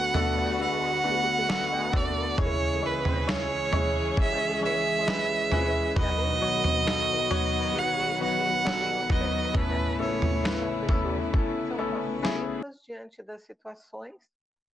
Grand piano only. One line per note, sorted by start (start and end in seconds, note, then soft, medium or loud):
0.00 2.35 D2 medium
0.00 2.35 D3 medium
0.00 0.14 A3 medium
0.00 0.15 B3 medium
0.00 0.15 D4 medium
0.00 0.15 F#4 medium
0.00 0.15 A4 loud
0.14 0.57 A3 loud
0.14 0.57 B3 loud
0.14 0.57 D4 loud
0.14 0.57 F#4 medium
0.14 0.57 A4 loud
0.59 1.02 A3 medium
0.59 1.02 B3 medium
0.59 1.02 D4 medium
0.59 1.02 F#4 medium
0.59 1.02 A4 medium
1.03 1.46 A3 medium
1.03 1.46 B3 medium
1.03 1.46 D4 medium
1.03 1.47 F#4 medium
1.03 1.46 B4 medium
1.48 1.91 A3 medium
1.48 1.91 B3 medium
1.48 1.91 D4 medium
1.48 1.91 F#4 medium
1.48 1.91 A4 medium
1.92 2.35 A3 medium
1.92 2.35 B3 medium
1.92 2.36 D4 medium
1.92 2.36 F#4 medium
1.92 2.36 A4 loud
2.38 5.92 C#2 medium
2.38 5.92 C#3 medium
2.38 2.80 G#3 medium
2.38 2.80 C#4 medium
2.38 2.80 E4 medium
2.38 2.80 G#4 medium
2.38 2.81 C#5 loud
2.82 3.25 G#3 medium
2.82 3.25 C#4 medium
2.82 3.25 E4 medium
2.82 3.25 G#4 medium
2.82 3.25 C#5 medium
3.26 3.70 G#3 medium
3.26 3.70 C#4 medium
3.26 3.70 E4 medium
3.26 3.70 G#4 medium
3.26 3.70 C#5 medium
3.72 4.15 G#3 medium
3.72 4.15 C#4 medium
3.72 4.15 E4 medium
3.72 4.15 G#4 medium
3.72 4.15 C#5 loud
4.17 4.60 G#3 medium
4.17 4.60 C#4 medium
4.17 4.60 E4 medium
4.17 4.60 G#4 medium
4.17 4.60 C#5 medium
4.61 5.04 G#3 medium
4.61 5.04 C#4 medium
4.61 5.05 E4 medium
4.61 5.05 G#4 medium
4.61 5.05 C#5 medium
5.07 5.49 G#3 medium
5.07 5.49 C#4 medium
5.07 5.49 E4 medium
5.07 5.50 G#4 medium
5.07 5.50 B4 medium
5.51 5.94 G#3 medium
5.51 5.94 C#4 medium
5.51 5.94 E4 medium
5.51 5.94 G#4 medium
5.51 5.94 B4 loud
5.96 9.51 B1 medium
5.96 9.51 B2 medium
5.96 6.39 F#3 loud
5.96 6.39 B3 medium
5.96 6.39 D#4 medium
5.96 6.39 F#4 medium
5.96 6.39 B4 loud
6.41 6.84 F#3 medium
6.41 6.84 B3 medium
6.41 6.84 D#4 medium
6.41 6.84 F#4 medium
6.41 6.84 C#5 medium
6.86 7.29 F#3 medium
6.86 7.28 B3 medium
6.86 7.28 D#4 medium
6.86 7.29 F#4 medium
6.86 7.29 A4 medium
7.30 7.73 F#3 loud
7.30 7.73 B3 loud
7.30 7.73 D#4 loud
7.30 7.73 F#4 loud
7.30 7.73 C#5 loud
7.75 8.18 F#3 medium
7.75 8.18 B3 medium
7.75 8.18 D#4 medium
7.75 8.18 F#4 medium
7.75 8.18 B4 medium
8.20 8.63 F#3 medium
8.20 8.63 B3 medium
8.20 8.63 D#4 medium
8.20 8.63 F#4 medium
8.20 8.63 B4 medium
8.65 9.07 F#3 medium
8.65 9.08 B3 medium
8.65 9.08 D#4 medium
8.65 9.08 F#4 medium
8.65 9.08 A4 medium
9.10 9.52 F#3 medium
9.10 9.52 B3 medium
9.10 9.52 D#4 medium
9.10 9.52 F#4 medium
9.10 9.53 B4 medium
9.54 12.63 A1 medium
9.54 12.63 A2 medium
9.54 9.97 A3 loud
9.54 9.97 B3 medium
9.54 9.97 C#4 medium
9.54 9.97 E4 medium
9.54 9.97 A4 loud
9.99 10.42 A3 medium
9.99 10.42 B3 medium
9.99 10.42 C#4 medium
9.99 10.42 E4 medium
9.99 10.42 A4 medium
10.44 10.86 A3 medium
10.44 10.87 B3 medium
10.44 10.87 C#4 medium
10.44 10.87 E4 medium
10.44 10.87 B4 medium
10.89 11.31 A3 medium
10.89 11.31 B3 medium
10.89 11.31 C#4 medium
10.89 11.32 E4 medium
10.89 11.32 A4 loud
11.33 11.76 A3 medium
11.33 11.76 B3 medium
11.33 11.76 C#4 medium
11.33 11.76 E4 medium
11.33 11.76 A4 medium
11.78 12.21 A3 medium
11.78 12.21 B3 medium
11.78 12.21 C#4 medium
11.78 12.21 E4 medium
11.78 12.21 A4 medium
12.22 12.63 A3 medium
12.22 12.63 B3 medium
12.22 12.63 C#4 medium
12.22 12.63 E4 medium
12.22 12.63 G#4 loud